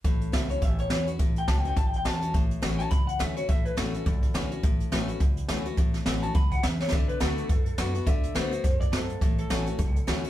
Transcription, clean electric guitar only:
0.34 0.50 E5 medium
0.50 0.63 C#5 medium
0.63 0.79 E5 loud
0.80 0.91 C#5 medium
0.92 1.08 C#5 medium
1.38 1.48 G5 medium
1.48 1.58 A5 medium
1.58 1.67 G5 medium
1.68 1.77 G5 medium
1.77 1.87 A5 medium
1.87 1.95 G5 medium
1.96 2.05 G5 medium
2.06 2.15 A5 medium
2.16 2.34 A5 loud
2.79 2.90 A5 loud
2.91 3.07 B5 medium
3.07 3.19 F#5 medium
3.20 3.36 E5 medium
3.37 3.48 C#5 medium
3.49 3.65 E5 loud
3.65 3.77 B4 medium
3.77 4.33 A4 medium
6.23 6.34 A5 loud
6.35 6.51 B5 medium
6.52 6.64 F#5 medium
6.64 6.80 E5 medium
6.81 6.92 C#5 medium
6.92 7.09 E5 medium
7.08 7.20 B4 medium
7.21 7.77 A4 loud
8.07 8.35 E5 loud
8.36 8.80 C5 medium
8.81 8.92 D5 loud
8.93 9.37 A4 medium
9.39 10.22 A4 medium

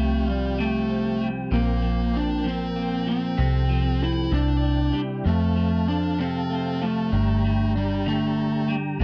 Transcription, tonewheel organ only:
0.00 4.28 F3 medium
0.00 3.35 C4 medium
0.00 1.50 G4 medium
0.00 4.28 G5 medium
1.52 3.37 A#4 medium
3.39 5.24 C4 medium
3.39 4.31 A4 medium
4.34 5.26 E4 medium
4.34 5.26 D5 medium
4.34 5.26 G5 medium
5.26 7.11 C4 medium
5.26 7.11 A4 medium
5.26 7.11 F5 medium
5.26 7.11 A5 medium
7.13 8.98 D4 medium
7.13 8.98 G4 medium
7.13 8.98 G5 medium
7.13 8.98 A#5 medium
9.00 9.04 C4 medium
9.00 9.04 F5 medium
9.00 9.04 A5 medium

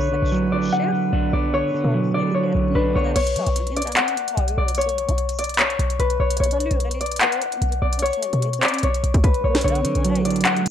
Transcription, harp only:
0.00 1.56 B4 medium
0.00 0.58 C#5 medium
0.52 1.33 D5 medium
0.73 2.33 F#5 medium
1.33 1.60 D5 medium
1.54 2.20 C#5 loud
2.14 2.41 D5 medium
2.35 2.95 C#5 medium
2.75 4.80 B4 medium
2.95 3.15 C#5 medium
3.16 3.83 C#5 loud
3.77 4.57 D5 medium
3.97 5.57 F#5 medium
4.58 4.84 D5 medium
4.78 5.45 C#5 loud
5.39 5.65 D5 medium
5.59 6.19 C#5 medium
6.00 8.04 B4 medium
6.20 6.40 C#5 medium
6.40 7.07 C#5 medium
7.01 7.81 D5 medium
7.21 8.82 F#5 medium
7.82 8.08 D5 medium
8.02 8.69 C#5 loud
8.63 8.89 D5 medium
8.83 9.44 C#5 medium
9.24 10.68 B4 medium
9.44 9.64 C#5 medium
9.64 10.31 C#5 loud
10.25 10.68 D5 medium
10.45 10.68 F#5 medium

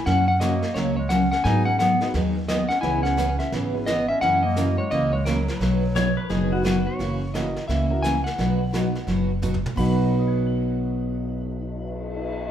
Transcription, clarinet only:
0.06 0.26 C#4 medium
0.29 0.40 C#4 medium
0.41 0.73 A#3 medium
0.76 0.96 F#3 medium
0.98 1.09 G#3 medium
1.11 1.31 C#4 medium
1.32 1.44 C#4 medium
1.45 1.65 D#4 medium
1.66 1.78 C#4 medium
1.81 2.00 B3 medium
2.02 2.08 B3 medium
2.49 2.70 B3 medium
2.69 2.80 C#4 medium
2.81 3.04 E4 medium
3.03 3.38 C#4 medium
3.39 3.51 C#4 medium
3.87 4.10 B3 medium
4.09 4.22 C#4 medium
4.22 4.42 C#4 loud
4.45 4.76 A#3 medium
4.78 4.90 G#3 medium
4.92 5.12 A#3 medium
5.14 5.25 G#3 medium
5.26 5.46 F#3 medium
5.49 6.23 F#3 medium
6.23 6.61 F3 medium

